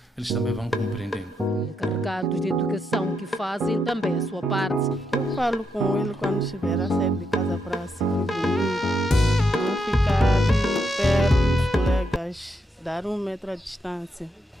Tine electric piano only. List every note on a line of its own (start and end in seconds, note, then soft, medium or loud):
0.30 0.51 G#2 medium
0.30 0.51 B3 medium
0.30 0.52 D#4 medium
0.30 0.52 F#4 medium
0.30 0.52 A#4 medium
0.72 0.92 G#2 medium
0.72 0.93 B3 medium
0.72 0.93 D#4 medium
0.72 0.93 F#4 medium
0.72 0.93 A#4 medium
1.40 1.61 G#2 medium
1.40 1.61 B3 medium
1.40 1.61 D#4 medium
1.40 1.61 F#4 medium
1.40 1.61 A#4 medium
1.82 2.03 G#2 medium
1.82 2.03 B3 medium
1.82 2.03 D#4 medium
1.82 2.03 F#4 medium
1.82 2.03 A#4 medium
2.22 2.44 E3 medium
2.22 2.44 B3 medium
2.22 2.44 C#4 medium
2.22 2.44 F#4 medium
2.22 2.44 G#4 medium
2.50 2.72 E3 medium
2.50 2.72 B3 medium
2.50 2.72 C#4 medium
2.50 2.72 F#4 medium
2.50 2.72 G#4 medium
2.92 3.13 E3 medium
2.92 3.13 B3 medium
2.92 3.13 C#4 medium
2.92 3.13 F#4 medium
2.92 3.13 G#4 medium
3.60 3.82 E3 medium
3.60 3.82 B3 medium
3.60 3.82 C#4 medium
3.60 3.82 F#4 medium
3.60 3.82 G#4 loud
4.03 4.23 E3 medium
4.03 4.23 B3 medium
4.03 4.23 C#4 medium
4.03 4.23 F#4 medium
4.03 4.23 G#4 medium
4.43 4.64 C#3 medium
4.43 4.64 B3 medium
4.43 4.64 D#4 medium
4.43 4.64 E4 medium
4.43 4.64 F#4 medium
4.43 4.64 G#4 medium
4.70 4.92 C#3 medium
4.70 4.92 B3 medium
4.70 4.92 D#4 medium
4.70 4.92 E4 medium
4.70 4.92 F#4 medium
4.70 4.92 G#4 loud
5.13 5.33 C#3 medium
5.13 5.33 B3 medium
5.13 5.33 D#4 medium
5.13 5.33 E4 medium
5.13 5.33 F#4 medium
5.13 5.33 G#4 medium
5.80 6.02 C#3 medium
5.80 6.02 B3 medium
5.80 6.02 D#4 medium
5.80 6.02 E4 medium
5.80 6.02 F#4 medium
5.80 6.02 G#4 medium
6.23 6.43 C#3 medium
6.23 6.43 B3 medium
6.23 6.43 D#4 medium
6.23 6.43 E4 medium
6.23 6.43 F#4 medium
6.23 6.43 G#4 medium
6.63 6.84 F#2 medium
6.63 6.84 A#3 medium
6.63 6.84 C#4 medium
6.63 6.84 E4 medium
6.63 6.85 G#4 medium
6.90 7.12 F#2 medium
6.90 7.12 A#3 medium
6.90 7.12 C#4 medium
6.90 7.12 E4 medium
6.90 7.12 G#4 medium
7.33 7.53 F#2 medium
7.33 7.53 A#3 medium
7.33 7.53 C#4 medium
7.33 7.53 E4 medium
7.33 7.53 G#4 medium
8.00 8.22 F#2 medium
8.00 8.22 A#3 medium
8.00 8.22 C#4 medium
8.00 8.22 E4 medium
8.00 8.22 G#4 loud
8.43 8.63 F#2 medium
8.43 8.63 A#3 medium
8.43 8.63 C#4 medium
8.43 8.63 E4 medium
8.43 8.63 G#4 medium
8.83 9.04 F#2 medium
8.83 9.04 A#3 medium
8.83 9.05 C#4 medium
8.83 9.05 E4 medium
8.83 9.05 G#4 medium
9.10 9.32 B3 medium
9.10 9.32 D#4 medium
9.10 9.32 F#4 medium
9.10 9.32 A#4 loud
9.53 9.73 B3 medium
9.53 9.73 D#4 medium
9.53 9.74 F#4 medium
9.53 9.74 A#4 medium
10.21 10.42 B3 medium
10.21 10.42 D#4 medium
10.21 10.42 F#4 medium
10.21 10.42 A#4 loud
10.63 10.83 B3 medium
10.63 10.84 D#4 medium
10.63 10.84 F#4 medium
10.63 10.84 A#4 medium
11.03 11.25 B3 medium
11.03 11.25 C#4 medium
11.03 11.25 F#4 medium
11.03 11.25 G#4 medium
11.31 11.52 B3 medium
11.31 11.52 C#4 medium
11.31 11.52 F#4 medium
11.31 11.53 G#4 loud
11.74 11.94 B3 medium
11.74 11.94 C#4 medium
11.74 11.94 F#4 medium
11.74 11.94 G#4 medium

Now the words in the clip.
eles também vão compreendendo. Encarregados de educação que fazem também a sua parte. Eu falo com ele quando estiver a sair de casa para se prevenir, não ficar perto dos colegas, dar um metro à distância.